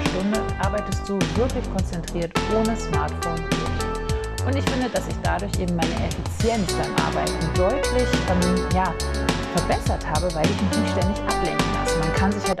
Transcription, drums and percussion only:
0.06 snare, closed hi-hat
0.20 closed hi-hat
0.35 closed hi-hat
0.49 kick, closed hi-hat
0.63 kick, closed hi-hat
0.78 closed hi-hat
0.92 kick, closed hi-hat
1.07 closed hi-hat
1.21 snare, closed hi-hat
1.35 closed hi-hat, mid tom
1.50 closed hi-hat
1.64 closed hi-hat
1.79 kick, closed hi-hat
1.93 closed hi-hat
2.08 closed hi-hat
2.22 closed hi-hat
2.36 snare, closed hi-hat
2.51 closed hi-hat
2.65 closed hi-hat
2.80 closed hi-hat
2.94 kick, closed hi-hat
3.08 closed hi-hat
3.23 closed hi-hat
3.37 closed hi-hat
3.52 snare, closed hi-hat
3.66 closed hi-hat, mid tom
3.81 closed hi-hat
3.95 closed hi-hat
4.09 kick, closed hi-hat
4.24 closed hi-hat
4.38 closed hi-hat
4.53 closed hi-hat
4.67 snare, closed hi-hat
4.81 closed hi-hat
4.96 closed hi-hat
5.10 kick, closed hi-hat
5.25 kick, closed hi-hat
5.39 closed hi-hat
5.54 kick, closed hi-hat
5.68 closed hi-hat
5.82 snare, closed hi-hat, high tom
5.97 closed hi-hat, mid tom, high tom
6.11 kick, closed hi-hat
6.26 closed hi-hat, mid tom
6.40 kick, closed hi-hat, tambourine, crash
6.55 closed hi-hat
6.69 closed hi-hat, tambourine
6.83 closed hi-hat, tambourine
6.98 snare, closed hi-hat, tambourine
7.12 closed hi-hat
7.27 closed hi-hat, tambourine
7.41 closed hi-hat, tambourine
7.56 kick, closed hi-hat, tambourine
7.70 closed hi-hat
7.84 closed hi-hat, tambourine
7.99 closed hi-hat, tambourine
8.13 snare, closed hi-hat, tambourine
8.28 closed hi-hat, mid tom
8.42 closed hi-hat, tambourine
8.57 closed hi-hat, tambourine
8.71 kick, closed hi-hat, tambourine
8.85 closed hi-hat
9.00 closed hi-hat, tambourine
9.14 closed hi-hat, tambourine
9.29 snare, closed hi-hat, tambourine
9.43 closed hi-hat
9.58 closed hi-hat, tambourine
9.72 kick, closed hi-hat, tambourine
9.86 kick, closed hi-hat, tambourine
10.01 closed hi-hat
10.15 kick, closed hi-hat, tambourine
10.30 closed hi-hat, tambourine
10.44 snare, closed hi-hat, tambourine
10.59 closed hi-hat, mid tom
10.73 closed hi-hat, tambourine
10.87 closed hi-hat, tambourine
11.02 kick, closed hi-hat, tambourine
11.16 closed hi-hat
11.31 closed hi-hat, tambourine
11.45 closed hi-hat, tambourine
11.59 snare, closed hi-hat, tambourine
11.74 closed hi-hat
11.88 closed hi-hat, tambourine
12.03 closed hi-hat, tambourine
12.17 kick, closed hi-hat, tambourine
12.32 closed hi-hat
12.46 closed hi-hat, tambourine

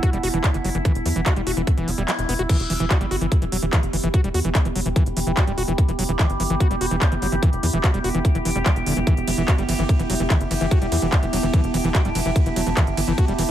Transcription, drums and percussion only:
0.03 kick, closed hi-hat
0.13 closed hi-hat
0.23 open hi-hat
0.34 closed hi-hat
0.44 kick, clap, closed hi-hat
0.54 closed hi-hat
0.65 open hi-hat
0.75 closed hi-hat
0.85 kick, closed hi-hat
0.95 closed hi-hat
1.06 open hi-hat
1.16 closed hi-hat
1.26 kick, clap, closed hi-hat
1.36 closed hi-hat
1.47 open hi-hat
1.57 closed hi-hat
1.67 kick, closed hi-hat
1.78 closed hi-hat
1.88 open hi-hat
1.98 closed hi-hat
2.08 clap, closed hi-hat
2.19 closed hi-hat
2.29 open hi-hat
2.39 closed hi-hat
2.49 kick, closed hi-hat, crash
2.60 closed hi-hat
2.70 open hi-hat
2.80 closed hi-hat
2.91 kick, clap, closed hi-hat
3.01 closed hi-hat
3.11 open hi-hat
3.21 closed hi-hat
3.32 kick, closed hi-hat
3.42 closed hi-hat
3.52 open hi-hat
3.73 kick, clap, closed hi-hat
3.83 closed hi-hat
3.93 open hi-hat
4.04 closed hi-hat
4.14 kick, closed hi-hat
4.24 closed hi-hat
4.34 open hi-hat
4.45 closed hi-hat
4.55 kick, clap, closed hi-hat
4.65 closed hi-hat
4.76 open hi-hat
4.86 closed hi-hat
4.96 kick, closed hi-hat
5.06 closed hi-hat
5.17 open hi-hat
5.27 closed hi-hat
5.37 kick, clap, closed hi-hat
5.47 closed hi-hat
5.58 open hi-hat
5.68 closed hi-hat
5.78 kick, closed hi-hat
5.89 closed hi-hat
5.99 open hi-hat
6.19 kick, clap, closed hi-hat
6.30 closed hi-hat
6.40 open hi-hat
6.50 closed hi-hat
6.60 kick, closed hi-hat
6.71 closed hi-hat
6.81 open hi-hat
6.91 closed hi-hat
7.02 kick, clap, closed hi-hat
7.12 closed hi-hat
7.22 open hi-hat
7.32 closed hi-hat
7.43 kick, closed hi-hat
7.53 closed hi-hat
7.63 open hi-hat
7.84 kick, clap, closed hi-hat
7.94 closed hi-hat
8.04 open hi-hat
8.15 closed hi-hat
8.25 kick, closed hi-hat
8.35 closed hi-hat
8.45 open hi-hat
8.66 kick, clap, closed hi-hat
8.76 closed hi-hat
8.86 open hi-hat
9.07 kick, closed hi-hat
9.17 closed hi-hat
9.28 open hi-hat, ride
9.38 closed hi-hat
9.48 kick, clap, closed hi-hat
9.58 closed hi-hat
9.69 open hi-hat, ride
9.79 closed hi-hat
9.89 kick, closed hi-hat
9.99 closed hi-hat
10.10 open hi-hat, ride
10.30 kick, clap, closed hi-hat
10.41 closed hi-hat
10.51 open hi-hat, ride
10.61 closed hi-hat
10.71 kick, closed hi-hat
10.82 closed hi-hat
10.92 open hi-hat, ride
11.02 closed hi-hat
11.12 kick, clap, closed hi-hat
11.23 closed hi-hat
11.33 open hi-hat, ride
11.43 closed hi-hat
11.54 kick, closed hi-hat
11.64 closed hi-hat
11.74 open hi-hat, ride
11.84 closed hi-hat
11.95 kick, clap, closed hi-hat
12.05 closed hi-hat
12.15 open hi-hat, ride
12.26 closed hi-hat
12.36 kick, closed hi-hat
12.46 closed hi-hat
12.56 open hi-hat, ride
12.67 closed hi-hat
12.77 kick, clap, closed hi-hat
12.87 closed hi-hat
12.97 open hi-hat, ride
13.18 kick, closed hi-hat
13.28 closed hi-hat
13.39 open hi-hat, ride

